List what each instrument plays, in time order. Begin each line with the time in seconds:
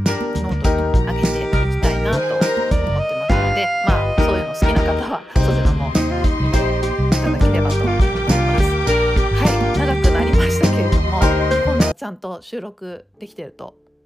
Already playing: fingered electric bass G2
0.06 horn section G3 D4 A#4, grand piano D4 G4 A#4, snare, closed hi-hat, tambourine, muted conga
0.21 muted conga, high conga
0.35 fingered electric bass D#2, closed hi-hat, low conga
0.49 fingered electric bass D2, snare, low conga
0.64 fingered electric bass D#2, grand piano D#3 D#4 G4 A#4, kick, closed hi-hat, tambourine, muted conga
0.78 muted conga, high conga
0.94 fingered electric bass A#1, alto saxophone G4, string section A#4 A#5, kick, closed hi-hat
1.22 grand piano D#4 G4 A#4, snare, closed hi-hat, tambourine, muted conga, high conga
1.38 muted conga
1.52 fingered electric bass C2, horn section G3 D#4 A#4, kick, closed hi-hat, low conga
1.81 fingered electric bass A#1, grand piano D#4 G4 A#4, string section G4 G5, alto saxophone A#4, kick, closed hi-hat, tambourine, muted conga
2.11 fingered electric bass D#3, horn section G3 D#4 A#4, string section G#4 G#5, alto saxophone C5, closed hi-hat
2.40 horn section G3 D#4 A#4, grand piano D#4 G4 A#4, string section A#4 A#5, snare, closed hi-hat, tambourine, muted conga
2.57 high conga
2.71 fingered electric bass D#2, alto saxophone D5, kick, closed hi-hat, low conga
2.87 fingered electric bass F#1, low conga
2.99 alto saxophone D#5
3.29 fingered electric bass G1, grand piano G2 F4 G4 B4, horn section G3 F4 B4, alto saxophone F5, kick, snare, crash
3.88 fingered electric bass G1, horn section G3 F4 B4, grand piano F4 G4 B4, alto saxophone D#5, kick, snare
4.17 fingered electric bass D#2, grand piano D#3 D#4 G4 A#4, horn section G3 D#4 A#4, string section A#4 A#5, kick, snare
4.62 fingered electric bass D#2, horn section G3 D#4 A#4, grand piano D#4 G4 A#4, string section A#4 A#5, kick, snare
4.76 fingered electric bass D#2, horn section G3 D#4 A#4, grand piano D#4 G4 A#4, string section A#4 A#5, kick, snare, crash
5.35 fingered electric bass C2, grand piano C3 D#4 G4 C5, string section G4 D#5 C6, kick, crash, tambourine, muted conga
5.51 high conga
5.65 fingered electric bass D2, kick, closed hi-hat
5.95 fingered electric bass D#2, grand piano D#4 G4 C5, alto saxophone D#4, snare, closed hi-hat, tambourine, high conga
6.09 alto saxophone F4, muted conga
6.24 alto saxophone D#4, kick, closed hi-hat, low conga
6.40 fingered electric bass C2
6.52 fingered electric bass A#1, horn section G3 D#4 C5, grand piano D#4 G4 C5, alto saxophone G4, kick, closed hi-hat, tambourine, muted conga
6.83 alto saxophone G4, closed hi-hat, high conga
6.99 fingered electric bass C2
7.11 grand piano D#4 G4 C5, alto saxophone D#4, snare, closed hi-hat, tambourine, muted conga
7.25 alto saxophone D#4, muted conga, high conga
7.39 fingered electric bass G1, grand piano G2 D4 G4 A#4, alto saxophone D4, string section A#4 G5 D6, kick, closed hi-hat, low conga
7.55 low conga
7.69 alto saxophone G4, closed hi-hat, tambourine, muted conga
7.84 alto saxophone F4, high conga
7.99 fingered electric bass A#1, alto saxophone G4, kick, closed hi-hat
8.15 snare
8.27 fingered electric bass C2, grand piano D4 G4 A#4, alto saxophone F4, snare, closed hi-hat, tambourine, muted conga, high conga
8.58 fingered electric bass D2, alto saxophone G4, kick, closed hi-hat, low conga
8.87 fingered electric bass A#1, horn section G3 D4 A#4, grand piano D4 G4 A#4, alto saxophone A#4, closed hi-hat, tambourine
9.16 alto saxophone G4, kick, closed hi-hat, high conga
9.31 fingered electric bass G#1
9.45 grand piano D4 G4 A#4, alto saxophone F4, snare, closed hi-hat, tambourine, muted conga
9.61 muted conga, high conga
9.74 fingered electric bass D2, alto saxophone G4, closed hi-hat, low conga
9.91 low conga
10.03 fingered electric bass D#2, grand piano D#3 D#4 G4 A#4, string section G4 D#5 C6, kick, closed hi-hat, tambourine
10.19 muted conga, high conga
10.33 fingered electric bass F2, alto saxophone A#4, kick, closed hi-hat
10.49 snare
10.62 fingered electric bass G2, grand piano D#4 G4 C5, snare, closed hi-hat, tambourine, muted conga, high conga
10.79 muted conga
10.92 fingered electric bass D#2, kick, closed hi-hat, low conga
11.20 fingered electric bass D2, horn section G3 D#4 A#4, grand piano D#4 G4 C5, kick, closed hi-hat, tambourine
11.51 alto saxophone C5, closed hi-hat, high conga
11.65 fingered electric bass D#2
11.80 grand piano D#4 G4 A#4, alto saxophone D#5, snare, closed hi-hat, tambourine